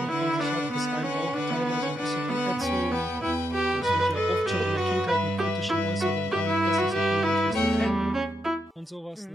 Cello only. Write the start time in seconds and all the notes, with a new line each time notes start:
0.09 D3
0.72 D3
1.35 D3
1.98 D3
2.61 E2
3.23 E2
3.84 F#2
4.47 F#2
5.08 G2
5.70 G2
6.32 G2
6.93 G2
7.53 E2